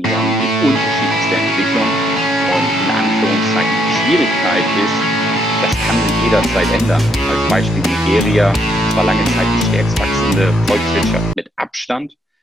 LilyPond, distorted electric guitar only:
\new Staff \with { instrumentName = "Distorted electric guitar" } { \clef bass \time 4/4 \key a \major \tempo 4 = 85 a,8 a8 cis'8 e'8 cis'8 a8 cis'8 a'8 | a,8 a8 cis'8 e'8 cis'8 a8 cis'8 a'8 | a,4 bes,8 a,8 cis8 a,8 e8 a,8 | a,4 bes,8 a,8 cis8 a,8 e8 a,8 | }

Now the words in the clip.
Hier haben Sie unterschiedlichste Entwicklungen. Und in Anführungszeichen die Schwierigkeit ist, das kann sich jederzeit ändern. Als Beispiel Nigeria es war lange Zeit die stärkst wachsende Volkswirtschaft mit Abstand.